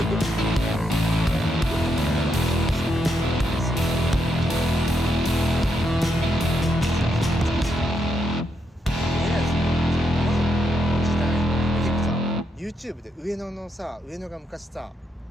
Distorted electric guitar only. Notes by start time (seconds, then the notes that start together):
Already playing: A2
0.03 muted distorted electric guitar stroke
0.38 A3 C#4 E4
0.55 E3 A3 C#4 E4
0.73 muted distorted electric guitar stroke
0.90 A2 E3 A3 C#4 E4
1.08 A3 C#4 E4
1.45 A3 C#4 E4
1.61 E3 G#3 B3
1.65 E4
2.15 G#3 B3 E4
2.33 E3 G#3 B3 E4
2.68 E3 G#3 B3 E4
2.88 muted distorted electric guitar stroke
3.22 G#3 B3 E4
3.40 E3 G#3 B3
3.44 E4
3.59 muted distorted electric guitar stroke
3.76 E3 G#3 B3 E4
3.94 B3 E4
3.98 G#3
4.13 E3 G#3 B3 E4
4.31 G#3 B3 E4
4.50 E3 G#3 B3 E4
5.06 G#3 B3 E4
5.25 E3 G#3 B3 E4
5.63 E3 G#3 B3 E4
5.83 muted distorted electric guitar stroke
6.21 G#3 B3 E4
6.41 E3 G#3 B3 E4
6.62 muted distorted electric guitar stroke
6.81 E3 G#3 B3 E4
7.01 G#3 B3 E4
7.42 G#3 B3 E4
7.61 E3 G#3 B3 E4
7.65 G#4
8.86 E3 G#3 B3 E4
8.91 G#4